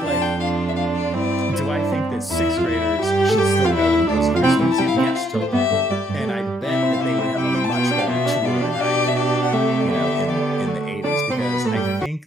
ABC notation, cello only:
X:1
M:3/4
L:1/16
Q:1/4=166
K:Gmix
V:1 name="Cello" clef=bass
F,,12 | G,,8- G,,2 z2 | E,,3 F,, E,,4 G,,3 A,, | G,,3 F,, E,,4 D,,3 F,, |
C,2 C,2 C,2 C,2 z2 A,,2 | G,,2 G,,2 G,,2 G,,2 z2 G,,2 | C,4 C,4 C,4 | B,,4 B,,4 B,,4 |
[K:G] B,,8 C,4 | D,8- D,2 z2 | D,3 C, B,,3 A,, G,,3 F,, |]